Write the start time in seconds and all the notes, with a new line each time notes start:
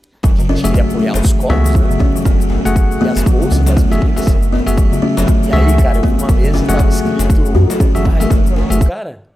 0.23 F#1 F#3, kick, djembe tone, shaker
0.39 C#3, muted conga, shaker
0.49 C#4, djembe tone
0.64 F#1 F#3 A3 F#4 G#4 E5, high conga, shaker
0.74 A3, kick, shaker
0.89 muted conga, shaker
0.99 high conga
1.14 F#1, djembe slap, shaker
1.25 kick, muted conga, high conga, low conga, shaker
1.41 shaker
1.50 C#2 A3 B3 F#4 G#4 E5, djembe tone, djembe bass, low conga
1.65 muted conga, low conga, shaker
1.75 F#3, kick, shaker
1.89 F#1 C#3, shaker
2.00 C#4, kick, muted conga, high conga, djembe bass
2.15 F#3, low conga, shaker
2.25 F#1 A3, kick, djembe tone, shaker
2.40 muted conga, shaker
2.50 djembe tone
2.65 F#1 A3 F#4 G#4 F#5, high conga, shaker
2.76 kick, shaker
2.91 muted conga, shaker
3.01 B3, high conga, low conga
3.16 F#1, djembe slap, shaker
3.26 F#3, kick, muted conga, high conga, shaker
3.41 C#3, shaker
3.51 C#2 C#4, high conga, djembe bass, low conga
3.66 F#3, djembe slap, muted conga, shaker
3.77 A3, kick, shaker
3.91 F#1 A3 F#4 G#4 E5, high conga, low conga, shaker
4.02 kick, muted conga
4.16 A3 F#4 G#4 E5, high conga, djembe tone, shaker
4.27 F#1, kick, djembe tone, shaker
4.41 muted conga, shaker
4.52 B3, djembe tone
4.66 F#1 A3 F#4 G#4 E5, high conga, shaker
4.77 F#3, kick, shaker
4.92 C#3, muted conga, shaker
5.02 C#4, high conga
5.17 F#1 F#3, djembe slap, shaker
5.27 A3, kick, muted conga, high conga, low conga, shaker
5.43 shaker
5.53 C#2 A3 F#4 G#4 E5, djembe tone, low conga, djembe bass
5.67 muted conga, low conga, shaker
5.78 kick, shaker
5.93 F#1, shaker
6.03 B3, kick, muted conga, high conga, djembe bass
6.19 low conga, shaker
6.29 F#1 F#3, kick, djembe tone, shaker
6.44 C#3, muted conga, shaker
6.54 C#4, djembe tone
6.69 F#1 F#3 A3 F#4 G#4 F#5, high conga, shaker
6.79 A3, kick, shaker
6.95 muted conga, shaker
7.05 high conga, low conga
7.19 F#1, djembe slap, shaker
7.30 kick, muted conga, high conga, shaker
7.45 shaker
7.54 F#2 F#4, high conga, djembe bass, low conga
7.70 F#3, djembe slap, muted conga, shaker
7.80 C#4, kick, shaker
7.95 F#1 F#3 A3 F#4 G#4 E5, high conga, low conga, shaker
8.05 E3, kick, muted conga
8.20 A3 F#4 G#4 E5, djembe tone, high conga, shaker
8.30 F#1 A3, kick, djembe tone, shaker
8.46 muted conga, shaker
8.56 djembe tone
8.70 F#1 A3 F#4 G#4 E5, high conga, shaker
8.81 kick, shaker